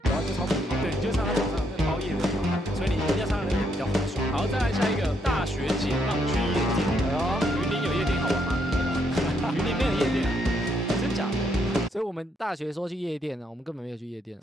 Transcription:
0.06 G1 G2, kick, crash
0.16 G1 G2
0.28 ride
0.38 G1 G2
0.48 snare, clap, ride
0.70 C2 C3, ride
0.81 G1 G2
0.92 G1 G2, ride
1.03 G1 G2
1.14 G1 G2, kick, ride
1.25 G1 G2, snare
1.35 snare, clap, ride
1.46 G1 G2
1.58 kick, ride
1.79 D#2 D#3, kick, ride
1.90 G1 G2
2.01 ride
2.10 G1 G2
2.20 snare, clap, ride
2.32 G1 G2
2.43 F2 F3, ride
2.55 muted distorted electric guitar stroke, muted picked electric bass stroke, muted overdriven electric guitar stroke
2.66 G1 G2, ride
2.76 G1 G2
2.87 G1 G2, kick, ride
2.98 D#2 D#3, snare
3.08 G1 G2, snare, clap, ride
3.19 G1 G2
3.30 kick, ride
3.42 G1 G2
3.50 G1 G2, kick, ride
3.64 G1 G2
3.73 ride
3.85 G1 G2
3.94 snare, clap, ride
4.16 C2 C3, ride
4.28 G1 G2
4.38 G1 G2, ride
4.51 G1 G2
4.60 G1 G2, kick, ride
4.72 G1 G2
4.81 snare, clap, ride
4.94 G1 G2
5.05 kick, ride
5.26 D#2 D#3, kick, ride
5.38 G1 G2
5.47 ride
5.59 G1 G2
5.69 snare, clap, ride
5.81 G1 G2
5.90 C2 C3, ride
6.11 D2 D3, ride
6.34 A#1 A#2, kick, ride
6.46 F1 F2
6.55 A#1 A#2, snare, clap
6.68 snare
6.77 G1 G2, snare
6.88 A1 A2, floor tom
6.99 F1 F2 C3, kick, ride
7.19 F1 F2 C3, clap, ride
7.29 D5
7.41 F1 F2 D3 F5, snare, clap, ride
7.57 D5
7.63 F2 D3, ride
7.71 F5
7.85 F1 F2 D3 D5, ride
8.02 F5
8.07 F1 F2 D3, kick, ride
8.14 F5
8.19 snare
8.28 F1 F2 C3, snare, clap, ride
8.50 F1 F2 C3, kick, ride
8.72 F1 F2 C3, kick, ride
8.94 F1 F2 C3, clap, ride
9.15 F1 F2 D3, snare, clap, ride
9.38 F2 D3, ride
9.58 F1 F2 D3 C5 F5, ride
9.80 F1 F2 D3 D5 G5, kick, ride
9.92 snare
10.00 A1 G5, snare, clap, ride
10.04 F2 C3 C6
10.23 A#1 A#5, kick, ride
10.27 A#2 F3
10.45 A#1 A#2 F3, kick, ride
10.67 A#1 A#2 F3, ride
10.89 A#1 A#2 G3, snare, clap, ride
11.10 A#2 G3, ride
11.32 A#1 A#2 G3, ride
11.54 A#1 A#2 G3, kick, ride
11.66 snare
11.75 A#1 A#2 F3, snare, clap, ride

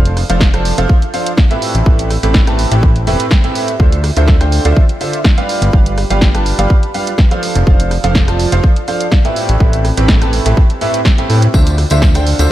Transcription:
Already playing: F1 F3 D4 F4 G4 A4 C5 F5 B5
0.05 closed hi-hat
0.17 D5, cross-stick, open hi-hat
0.30 F1 F3 D4 F4 A4 C5 F5, closed hi-hat
0.41 kick, snare
0.54 F3 D4 F4 A4 C5 A5, cross-stick, closed hi-hat
0.65 open hi-hat
0.78 F1 F3 D4 F4 A4 C5 F5, closed hi-hat
0.89 kick
1.02 closed hi-hat
1.14 F3 D4 F4 A4 C5 F5, open hi-hat
1.26 closed hi-hat
1.37 kick, snare
1.51 A2 C4 G4 A4 B4 E5, closed hi-hat
1.62 G4, open hi-hat
1.75 A1, closed hi-hat
1.86 A1 A2 C4 G4 A4 B4 E5, kick
1.99 closed hi-hat
2.10 cross-stick, open hi-hat
2.15 C5
2.23 A1 A2 C4 G4 A4 B4 E5, closed hi-hat
2.34 kick, snare
2.47 A2 C4 G4 A4 B4 A5, cross-stick, closed hi-hat
2.53 B5
2.59 open hi-hat
2.71 A1 A2 C4 G4 A4 B4 E5, closed hi-hat
2.83 kick
2.96 closed hi-hat
3.07 E1 A2 C4 G4 A4 B4 E5, open hi-hat
3.20 closed hi-hat
3.31 kick, snare
3.44 A2 C4 G4 A4 B4 E5, closed hi-hat
3.55 open hi-hat
3.68 closed hi-hat
3.80 D2 D3 D4 F4 A4 C5 E5, kick
3.92 closed hi-hat
4.04 cross-stick, open hi-hat
4.12 C6
4.17 D2 D3 D4 F4 A4 C5 E5, closed hi-hat
4.26 E5, kick, snare
4.41 D3 D4 F4 A4 C5 G5, cross-stick, closed hi-hat
4.52 open hi-hat
4.65 D2 D3 D4 F4 A4 C5 E5, closed hi-hat
4.77 kick
4.89 closed hi-hat
5.01 D3 D4 F4 A4 C5 E5, open hi-hat
5.13 closed hi-hat
5.24 kick, snare
5.38 G3 D4 F4 G4 B4 F5, closed hi-hat
5.49 G4, open hi-hat
5.62 G1, closed hi-hat
5.68 F5
5.73 G1 G3 D4 F4 G4 B4 F5, kick
5.86 closed hi-hat
5.93 B5
5.98 cross-stick, open hi-hat
6.10 G1 G3 D4 F4 G4 B4 F5, closed hi-hat
6.21 kick, snare
6.34 G3 D4 F4 G4 B4 A5, cross-stick, closed hi-hat
6.46 open hi-hat
6.59 G1 G3 D4 F4 G4 B4 F5, closed hi-hat
6.70 kick
6.83 closed hi-hat
6.94 G3 D4 F4 G4 B4 F5, open hi-hat
7.07 closed hi-hat
7.18 kick, snare
7.31 F3 D4 F4 A4 C5 F5, closed hi-hat
7.43 F4, open hi-hat
7.55 F1, closed hi-hat
7.67 F1 F3 D4 F4 A4 C5 D5 F5, kick
7.80 closed hi-hat
7.91 cross-stick, open hi-hat
8.04 F1 F3 D4 F4 A4 C5 F5, closed hi-hat
8.15 kick, snare
8.28 F3 D4 F4 A4 C5 A5, cross-stick, closed hi-hat
8.39 open hi-hat
8.52 F1 F3 D4 F4 A4 C5 F5, closed hi-hat
8.64 kick
8.76 closed hi-hat
8.88 F3 D4 F4 A4 C5 F5, open hi-hat
9.01 closed hi-hat
9.12 kick, snare
9.25 A2 C4 G4 A4 B4 E5, closed hi-hat
9.36 G4, open hi-hat
9.49 A1, closed hi-hat
9.60 A1 A2 C4 G4 A4 B4 E5, kick
9.73 closed hi-hat
9.85 C5, cross-stick, open hi-hat
9.97 A1 A2 C4 G4 A4 B4 E5, closed hi-hat
10.02 B5
10.08 kick, snare
10.21 A2 C4 G4 A4 B4 A5, cross-stick, closed hi-hat
10.33 open hi-hat
10.46 A1 A2 C4 G4 A4 B4 E5, closed hi-hat
10.57 kick
10.70 closed hi-hat
10.81 A2 C4 G4 A4 B4 E5, open hi-hat
10.94 closed hi-hat
11.05 kick, snare
11.18 A2 C4 G4 A4 B4 E5, closed hi-hat
11.30 A2, open hi-hat
11.42 closed hi-hat
11.54 D2 D3 D4 F4 A4 C5 E5, kick, tambourine
11.67 closed hi-hat, tambourine
11.78 cross-stick, open hi-hat
11.90 D2 D3 D4 F4 A4 C5 E5, closed hi-hat, tambourine
12.02 kick, snare, tambourine
12.14 D3 D4 F4 A4 C5 G5, cross-stick, closed hi-hat, tambourine
12.27 open hi-hat
12.39 D2 D3 D4 F4 A4 C5 E5, closed hi-hat, tambourine

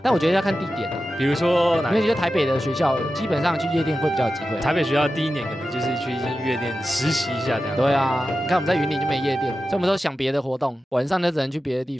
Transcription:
Already playing: G2
0.07 D3 D5, frame drum
0.11 G2
0.28 D3
0.48 E3 E5, frame drum
0.68 F3 F5, frame drum
0.89 F5, frame drum
1.09 G3 G5
1.31 E3 E5, frame drum
1.54 E3
1.73 D3 D5, frame drum
1.87 D3
1.93 C3 C5, frame drum
2.15 C5, frame drum
2.36 D5
2.54 D3 D5, frame drum
2.97 D3, frame drum
3.16 E3 E5, frame drum
3.29 F3
3.36 E3, frame drum
3.56 F5
3.77 G3 G5, frame drum
3.81 G5
4.17 F3 F5, frame drum
4.38 E3 E5
4.59 E3, frame drum
4.77 D5
4.82 D5
4.99 G2 D3 D5, frame drum
5.04 D5
5.21 D3
5.40 E3 E5, frame drum
5.45 E5
5.61 F3 F5, frame drum
5.81 F3, frame drum
6.03 G3 G5
6.21 A3 A5, frame drum
6.26 A5
6.52 G3 G5
6.58 G5
6.62 G3 G5, frame drum
6.67 G5
6.83 F3 F5, frame drum
6.88 F5
7.04 F5, frame drum
7.24 E3 E5
7.29 E5
7.45 D3 D5, frame drum
7.50 D5
7.68 D3
7.87 E3 E5, frame drum
8.08 F3 F5, frame drum
8.28 frame drum
8.47 G3 G5
8.67 G3 G5, frame drum
8.88 frame drum
9.09 frame drum
9.49 frame drum
9.91 G2 D3 D5

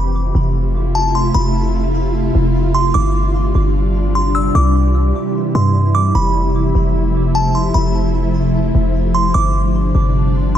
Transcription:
Already playing: F1 C3 A3 E4 F4 B5
0.35 F1
0.95 A5
1.15 C6
1.34 F1 B5
2.35 F1
2.74 C6
2.94 G1 G3 D4 D6
3.55 G1
4.15 C6
4.35 E6
4.55 C2 C3 E3 E4 D6
5.55 G2 C6
5.95 D6
6.15 F1 F3 A3 B5
6.75 F1
7.35 A5
7.55 C6
7.74 F1 B5
8.75 F1
9.14 C6
9.34 G1 C3 G3 D4 D6
9.95 G1

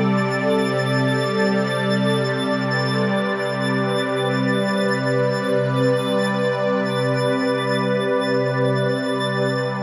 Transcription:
Already playing: C3 G3 A4 D5 A6
2.62 B4

